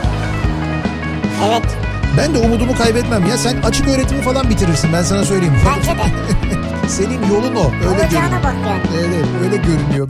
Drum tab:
CC |------------------------------|x-----------------------------|------------------------------|------------------------------|
RD |x--x--x--x--x--x--x--x--x--x--|---x--x--x--x--x--x--x--x--x--|x--x--x--x--x--x--x--x--x--x--|x--x--x--x--x--x--x--x--x--x--|
SD |------------o-----o--o-----o--|---o--o-----o--o--o-----------|------------o-----o--------o--|---o-----o--o--o--o-----------|
BD |o-----o-----------------o--o--|o-----o-----------------o--o--|o-----o-----------------o--o--|o-----o-----------------o--o--|

CC |------------------------------|
RD |x--x--x--x--x--x--x--x--------|
SD |---o--------o-----o-----o-o-o-|
BD |o-----o-----------------o-----|